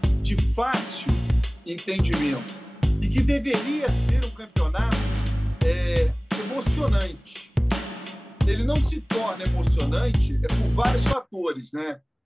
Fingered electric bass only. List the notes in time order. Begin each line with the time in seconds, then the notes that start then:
0.04 G#1
1.09 A#1
1.99 A#1
2.83 G#1
3.88 A#1
4.78 A#1
4.92 G#1
5.62 G#1
6.67 A#1
7.57 A#1
8.41 G#1
9.46 A#1
9.81 A#1
10.15 G#1
10.51 A#1
10.86 A#1